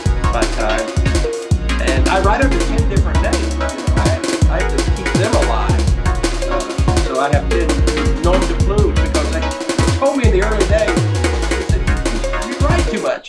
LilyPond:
<<
  \new Staff \with { instrumentName = "Synth pluck" } { \time 4/4 \key ees \minor \tempo 4 = 165 r4. des''8 r4 r16 bes'8 r16 | r4 ees'8 r4 des'8 r16 des'8. | r1 | r1 |
r4. des''8 r4 r16 bes'8 r16 | r8 bes'8 r8 bes'4 r4. | r1 | r1 |
r4. des''8 r4 r16 bes'8 r16 | }
  \new Staff \with { instrumentName = "Synth stab" } { \time 4/4 \key ees \minor r8 <ees' f' ges' des''>16 r4 <ees' f' ges' des''>16 r8. <ees' f' ges' des''>16 r4 | r8 <bes c' des' aes'>16 r2 <bes c' des' aes'>16 r4 | r8 <des' ees' fes' ces''>16 r4 <des' ees' fes' ces''>16 r8. <des' ees' fes' ces''>16 r4 | r8 <aes' bes' ces'' ges''>16 r4 <aes' bes' ces'' ges''>16 r8. <aes' bes' ces'' ges''>16 r4 |
r8 <ees' f' ges' des''>16 r4 <ees' f' ges' des''>16 r8. <ees' f' ges' des''>16 r4 | r8 <bes c' des' aes'>16 r4 <bes c' des' aes'>16 r8. <bes c' des' aes'>16 r4 | r8 <des' ees' fes' ces''>16 r4 <des' ees' fes' ces''>16 r8. <des' ees' fes' ces''>16 r4 | r8 <aes' bes' ces'' ges''>16 r4 <aes' bes' ces'' ges''>16 r8. <aes' bes' ces'' ges''>16 r8 <aes' bes' ces'' ges''>16 r16 |
r8 <ees' f' ges' des''>16 r4 <ees' f' ges' des''>16 r8. <ees' f' ges' des''>16 r4 | }
  \new Staff \with { instrumentName = "Analog synth pad" } { \time 4/4 \key ees \minor <des' f' ges' ees''>8. <des' f' ges' ees''>4.~ <des' f' ges' ees''>16 r16 <des' f' ges' ees''>16 r8 <des' f' ges' ees''>8 | <aes c' des' bes'>8. <aes c' des' bes'>4.~ <aes c' des' bes'>16 r16 <aes c' des' bes'>16 r8 <aes c' des' bes'>8 | <ces' ees' fes' des''>8. <ces' ees' fes' des''>4.~ <ces' ees' fes' des''>16 r16 <ces' ees' fes' des''>16 r8 <ces' ees' fes' des''>8 | <ges' bes' ces'' aes''>8. <ges' bes' ces'' aes''>4.~ <ges' bes' ces'' aes''>16 <ges' bes' ces'' aes''>16 r4 r16 |
<des' f' ges' ees''>8. <des' f' ges' ees''>4.~ <des' f' ges' ees''>16 r16 <des' f' ges' ees''>16 r8 <des' f' ges' ees''>8 | <aes c' des' bes'>8. <aes c' des' bes'>4.~ <aes c' des' bes'>16 r16 <aes c' des' bes'>16 r8 <aes c' des' bes'>8 | <ces' ees' fes' des''>8. <ces' ees' fes' des''>4.~ <ces' ees' fes' des''>16 r16 <ces' ees' fes' des''>16 r8 <ces' ees' fes' des''>8 | <ges' bes' ces'' aes''>8. <ges' bes' ces'' aes''>4.~ <ges' bes' ces'' aes''>16 <ges' bes' ces'' aes''>16 r4 r16 |
<des' f' ges' ees''>8. <des' f' ges' ees''>4.~ <des' f' ges' ees''>16 r16 <des' f' ges' ees''>16 r8 <des' f' ges' ees''>8 | }
  \new Staff \with { instrumentName = "808-style bass" } { \clef bass \time 4/4 \key ees \minor ees,,2 r8. des,16 ges,,16 r8. | bes,,2 f,,16 r16 f,,4 f,,8 | des,2 r8. ces,16 fes,16 r8. | aes,,2 aes,16 r16 aes,,4 des,8 |
ees,,2 r8. des,16 ges,,16 r8. | bes,,2 f,,16 r16 f,,4 f,,8 | des,2 r8. ces,16 fes,16 r8. | aes,,2 aes,8 ees,8 aes,,8 des,16 r16 |
ees,,2 r8. des,16 ges,,16 r8. | }
  \new DrumStaff \with { instrumentName = "Drums" } \drummode { \time 4/4 <hh bd>8 <hh bd>16 hh16 <hh sn>16 sn16 hh8 hh16 sn16 <hh bd>16 sn16 <hh sn>8 hho16 hh16 | <hh bd>8 hh16 hh16 <hh sn>16 bd16 <hh sn>16 sn16 hh8 hh16 sn16 <hh sn>8 <hh bd>8 | <hh bd>8 <hh bd>16 hh16 <hh sn>16 sn16 hh8 hh16 sn16 <hh bd>16 sn16 <hh sn>8 <hh sn>32 <hh sn>32 <hh sn>16 | <hh bd>8 hh16 hh16 <hh sn>16 bd16 hh16 sn16 <hh sn>16 <hh sn>16 <hh sn>16 <hh sn>16 r8 <hh sn>16 sn16 |
<hh bd>8 <hh bd>16 hh16 <hh hho sn>16 sn16 hh8 hh16 sn16 <hh bd sn>16 sn16 <hh sn>16 hh16 <hh hho>16 hh16 | <hh bd>8 hh16 hh16 <hh sn>16 bd16 <hh sn>16 sn16 hh16 sn16 hh16 sn16 <hh sn>8 <hh bd>8 | <hh bd>8 <hh bd>16 hh16 <hh hho sn>16 sn16 hh8 hh16 sn16 <hh sn>16 <hh sn>32 <hh sn>32 <hh sn>16 hh16 <hh hho>16 hh16 | <hh bd>8 hh16 hh16 <hh sn>16 bd16 hh16 sn16 <hh sn>16 sn16 <hh sn>16 <hh sn>16 <hho sn>16 <hh hho sn>16 <hh sn>16 sn16 |
<hh bd>8 <hh bd>16 hh16 <hh hho sn>16 sn16 hh8 hh16 sn16 <hh bd sn>16 sn16 <hh sn>16 hh16 <hh hho>8 | }
>>